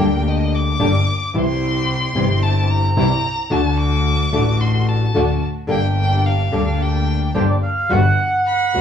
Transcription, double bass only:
0, 0, Header, 1, 2, 480
1, 0, Start_track
1, 0, Key_signature, -2, "minor"
1, 0, Tempo, 543971
1, 1190, Time_signature, 4, 2, 24, 8
1, 5506, Tempo, 554529
1, 7726, End_track
2, 0, Start_track
2, 0, Title_t, "Double bass"
2, 0, Program_c, 0, 43
2, 0, Note_on_c, 0, 38, 87
2, 676, Note_off_c, 0, 38, 0
2, 715, Note_on_c, 0, 31, 86
2, 914, Note_off_c, 0, 31, 0
2, 1195, Note_on_c, 0, 36, 92
2, 1873, Note_off_c, 0, 36, 0
2, 1910, Note_on_c, 0, 31, 89
2, 2585, Note_off_c, 0, 31, 0
2, 2621, Note_on_c, 0, 36, 86
2, 2822, Note_off_c, 0, 36, 0
2, 3103, Note_on_c, 0, 38, 103
2, 3787, Note_off_c, 0, 38, 0
2, 3823, Note_on_c, 0, 33, 97
2, 4508, Note_off_c, 0, 33, 0
2, 4543, Note_on_c, 0, 38, 91
2, 4745, Note_off_c, 0, 38, 0
2, 5028, Note_on_c, 0, 31, 89
2, 5709, Note_off_c, 0, 31, 0
2, 5745, Note_on_c, 0, 38, 86
2, 6430, Note_off_c, 0, 38, 0
2, 6475, Note_on_c, 0, 31, 75
2, 6674, Note_off_c, 0, 31, 0
2, 6957, Note_on_c, 0, 31, 96
2, 7152, Note_off_c, 0, 31, 0
2, 7681, Note_on_c, 0, 38, 61
2, 7726, Note_off_c, 0, 38, 0
2, 7726, End_track
0, 0, End_of_file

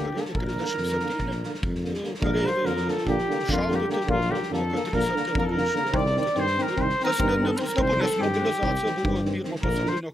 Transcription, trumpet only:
0, 0, Header, 1, 2, 480
1, 0, Start_track
1, 0, Key_signature, -2, "major"
1, 0, Tempo, 412371
1, 406, Time_signature, 9, 3, 24, 8
1, 11662, End_track
2, 0, Start_track
2, 0, Title_t, "Trumpet"
2, 0, Program_c, 0, 56
2, 0, Note_on_c, 0, 67, 88
2, 242, Note_on_c, 0, 69, 76
2, 259, Note_off_c, 0, 67, 0
2, 444, Note_on_c, 0, 70, 93
2, 462, Note_off_c, 0, 69, 0
2, 2165, Note_off_c, 0, 70, 0
2, 2582, Note_on_c, 0, 70, 99
2, 2876, Note_on_c, 0, 72, 105
2, 2893, Note_off_c, 0, 70, 0
2, 3088, Note_on_c, 0, 70, 100
2, 3105, Note_off_c, 0, 72, 0
2, 3375, Note_on_c, 0, 69, 95
2, 3392, Note_off_c, 0, 70, 0
2, 3584, Note_off_c, 0, 69, 0
2, 3592, Note_on_c, 0, 67, 99
2, 4094, Note_on_c, 0, 65, 97
2, 4112, Note_off_c, 0, 67, 0
2, 4363, Note_on_c, 0, 67, 98
2, 4380, Note_off_c, 0, 65, 0
2, 4546, Note_off_c, 0, 67, 0
2, 4553, Note_on_c, 0, 67, 101
2, 4767, Note_on_c, 0, 65, 122
2, 4785, Note_off_c, 0, 67, 0
2, 5013, Note_on_c, 0, 67, 102
2, 5031, Note_off_c, 0, 65, 0
2, 5237, Note_off_c, 0, 67, 0
2, 5281, Note_on_c, 0, 69, 108
2, 5747, Note_on_c, 0, 70, 110
2, 5765, Note_off_c, 0, 69, 0
2, 6231, Note_off_c, 0, 70, 0
2, 6266, Note_on_c, 0, 70, 117
2, 6303, Note_on_c, 0, 69, 97
2, 6321, Note_off_c, 0, 70, 0
2, 6403, Note_on_c, 0, 70, 122
2, 6420, Note_off_c, 0, 69, 0
2, 6921, Note_on_c, 0, 74, 112
2, 6939, Note_off_c, 0, 70, 0
2, 7181, Note_off_c, 0, 74, 0
2, 7198, Note_on_c, 0, 74, 105
2, 7442, Note_on_c, 0, 72, 119
2, 7459, Note_off_c, 0, 74, 0
2, 7708, Note_on_c, 0, 70, 104
2, 7725, Note_off_c, 0, 72, 0
2, 7929, Note_on_c, 0, 72, 110
2, 7946, Note_off_c, 0, 70, 0
2, 8176, Note_off_c, 0, 72, 0
2, 8198, Note_on_c, 0, 70, 111
2, 8686, Note_on_c, 0, 69, 101
2, 8704, Note_off_c, 0, 70, 0
2, 8812, Note_on_c, 0, 72, 82
2, 8830, Note_off_c, 0, 69, 0
2, 8864, Note_on_c, 0, 70, 101
2, 8882, Note_off_c, 0, 72, 0
2, 9086, Note_on_c, 0, 72, 127
2, 9104, Note_off_c, 0, 70, 0
2, 9319, Note_on_c, 0, 69, 112
2, 9337, Note_off_c, 0, 72, 0
2, 9550, Note_on_c, 0, 67, 102
2, 9568, Note_off_c, 0, 69, 0
2, 10990, Note_off_c, 0, 67, 0
2, 11206, Note_on_c, 0, 70, 109
2, 11500, Note_on_c, 0, 72, 99
2, 11517, Note_off_c, 0, 70, 0
2, 11662, Note_off_c, 0, 72, 0
2, 11662, End_track
0, 0, End_of_file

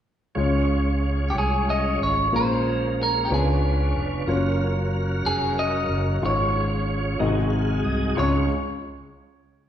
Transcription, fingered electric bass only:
0, 0, Header, 1, 2, 480
1, 0, Start_track
1, 0, Key_signature, -5, "major"
1, 0, Tempo, 650759
1, 272, Time_signature, 6, 3, 24, 8
1, 7142, End_track
2, 0, Start_track
2, 0, Title_t, "Fingered electric bass"
2, 0, Program_c, 0, 33
2, 269, Note_on_c, 0, 37, 67
2, 965, Note_off_c, 0, 37, 0
2, 996, Note_on_c, 0, 36, 72
2, 1448, Note_off_c, 0, 36, 0
2, 1477, Note_on_c, 0, 32, 63
2, 1698, Note_off_c, 0, 32, 0
2, 1717, Note_on_c, 0, 34, 73
2, 2409, Note_off_c, 0, 34, 0
2, 2440, Note_on_c, 0, 37, 85
2, 2890, Note_off_c, 0, 37, 0
2, 2915, Note_on_c, 0, 29, 69
2, 3137, Note_off_c, 0, 29, 0
2, 3152, Note_on_c, 0, 30, 81
2, 3845, Note_off_c, 0, 30, 0
2, 3877, Note_on_c, 0, 29, 67
2, 4327, Note_off_c, 0, 29, 0
2, 4346, Note_on_c, 0, 30, 77
2, 4571, Note_off_c, 0, 30, 0
2, 4589, Note_on_c, 0, 32, 76
2, 5281, Note_off_c, 0, 32, 0
2, 5312, Note_on_c, 0, 32, 83
2, 5762, Note_off_c, 0, 32, 0
2, 5789, Note_on_c, 0, 36, 73
2, 6011, Note_off_c, 0, 36, 0
2, 6033, Note_on_c, 0, 37, 71
2, 6255, Note_off_c, 0, 37, 0
2, 7142, End_track
0, 0, End_of_file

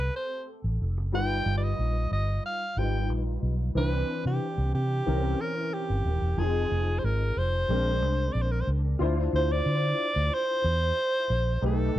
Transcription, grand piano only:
0, 0, Header, 1, 2, 480
1, 0, Start_track
1, 0, Tempo, 655738
1, 830, Time_signature, 4, 2, 24, 8
1, 8776, End_track
2, 0, Start_track
2, 0, Title_t, "Grand piano"
2, 0, Program_c, 0, 0
2, 0, Control_c, 0, 64, 127
2, 0, Note_on_c, 0, 57, 56
2, 0, Note_on_c, 0, 60, 54
2, 0, Note_on_c, 0, 67, 50
2, 0, Note_on_c, 0, 69, 63
2, 797, Note_off_c, 0, 57, 0
2, 801, Note_off_c, 0, 60, 0
2, 803, Note_off_c, 0, 67, 0
2, 806, Note_off_c, 0, 69, 0
2, 822, Note_on_c, 0, 55, 60
2, 826, Note_on_c, 0, 63, 51
2, 831, Note_on_c, 0, 65, 57
2, 837, Note_on_c, 0, 71, 66
2, 839, Control_c, 0, 64, 0
2, 981, Control_c, 0, 64, 127
2, 2003, Note_off_c, 0, 55, 0
2, 2005, Note_off_c, 0, 63, 0
2, 2007, Note_off_c, 0, 65, 0
2, 2011, Note_off_c, 0, 71, 0
2, 2033, Note_on_c, 0, 63, 44
2, 2034, Note_on_c, 0, 55, 47
2, 2038, Note_on_c, 0, 65, 44
2, 2043, Note_on_c, 0, 71, 50
2, 2744, Note_on_c, 0, 52, 58
2, 2749, Note_off_c, 0, 71, 0
2, 2750, Note_on_c, 0, 60, 55
2, 2753, Note_off_c, 0, 55, 0
2, 2753, Note_off_c, 0, 63, 0
2, 2754, Note_on_c, 0, 62, 53
2, 2755, Note_off_c, 0, 65, 0
2, 2760, Note_on_c, 0, 71, 66
2, 2761, Control_c, 0, 64, 0
2, 2876, Control_c, 0, 64, 127
2, 3689, Note_off_c, 0, 52, 0
2, 3692, Note_off_c, 0, 60, 0
2, 3694, Note_off_c, 0, 62, 0
2, 3697, Note_off_c, 0, 71, 0
2, 3704, Note_on_c, 0, 52, 57
2, 3709, Note_on_c, 0, 60, 57
2, 3717, Note_on_c, 0, 61, 53
2, 3722, Note_on_c, 0, 70, 69
2, 3723, Control_c, 0, 64, 0
2, 3830, Control_c, 0, 64, 127
2, 4649, Note_off_c, 0, 52, 0
2, 4652, Note_off_c, 0, 60, 0
2, 4656, Note_off_c, 0, 61, 0
2, 4659, Note_off_c, 0, 70, 0
2, 4662, Note_on_c, 0, 53, 58
2, 4669, Note_on_c, 0, 60, 54
2, 4676, Note_on_c, 0, 63, 54
2, 4681, Control_c, 0, 64, 0
2, 4682, Note_on_c, 0, 68, 67
2, 4804, Control_c, 0, 64, 127
2, 5608, Note_off_c, 0, 53, 0
2, 5612, Note_off_c, 0, 60, 0
2, 5615, Note_off_c, 0, 63, 0
2, 5619, Note_off_c, 0, 68, 0
2, 5623, Note_on_c, 0, 56, 61
2, 5630, Note_on_c, 0, 60, 53
2, 5634, Note_on_c, 0, 62, 58
2, 5639, Note_on_c, 0, 70, 65
2, 5641, Control_c, 0, 64, 0
2, 5787, Control_c, 0, 64, 127
2, 6568, Note_off_c, 0, 56, 0
2, 6572, Note_off_c, 0, 60, 0
2, 6574, Note_off_c, 0, 62, 0
2, 6577, Note_off_c, 0, 70, 0
2, 6581, Note_on_c, 0, 65, 74
2, 6588, Note_on_c, 0, 62, 60
2, 6594, Note_on_c, 0, 64, 68
2, 6599, Note_on_c, 0, 72, 80
2, 6603, Control_c, 0, 64, 0
2, 6714, Control_c, 0, 64, 127
2, 8476, Note_off_c, 0, 65, 0
2, 8479, Note_off_c, 0, 62, 0
2, 8483, Note_off_c, 0, 64, 0
2, 8485, Note_off_c, 0, 72, 0
2, 8502, Note_on_c, 0, 57, 61
2, 8506, Note_on_c, 0, 63, 56
2, 8514, Note_on_c, 0, 67, 54
2, 8518, Note_on_c, 0, 71, 67
2, 8519, Control_c, 0, 64, 0
2, 8645, Control_c, 0, 64, 127
2, 8776, Note_off_c, 0, 57, 0
2, 8776, Note_off_c, 0, 63, 0
2, 8776, Note_off_c, 0, 67, 0
2, 8776, Note_off_c, 0, 71, 0
2, 8776, End_track
0, 0, End_of_file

